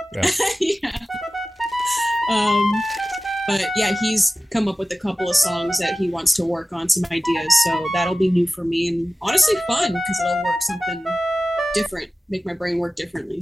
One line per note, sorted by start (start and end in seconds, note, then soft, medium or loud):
1.10 1.20 F#5 medium
1.22 1.27 E5 medium
1.34 1.45 F#5 medium
1.60 1.65 A#5 medium
1.72 1.97 B5 medium
1.98 2.22 A#5 medium
2.22 2.45 B5 medium
2.47 2.70 C6 medium
2.73 2.96 A5 medium
2.98 3.11 G5 medium
3.12 3.17 F#5 medium
3.24 3.50 G5 medium
3.50 3.55 A5 medium
3.63 4.10 F#5 medium
5.19 5.24 F#5 medium
5.30 5.42 D5 medium
5.43 5.66 E5 medium
5.69 5.74 F#5 medium
5.83 5.94 G5 medium
7.24 7.32 B5 medium
7.35 7.41 G#5 medium
7.35 7.37 A#5 soft
7.48 7.74 A#5 medium
7.72 7.78 B5 medium
7.84 8.09 C#6 medium
9.29 9.39 F#5 medium
9.42 9.52 D#5 medium
9.54 9.79 E5 medium
9.81 9.86 F5 medium
9.95 10.19 F#5 medium
10.19 10.41 F5 medium
10.45 10.55 A#5 medium
10.69 10.74 G#5 medium
10.81 10.92 F#5 medium
11.06 11.58 E5 medium
11.58 11.86 D5 medium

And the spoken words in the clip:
Yeah. yeah. Um, but yeah, he's come up with a couple of songs that he wants to work on, some ideas. So that'll be new for me and honestly fun because it'll work something different, make my brain work differently.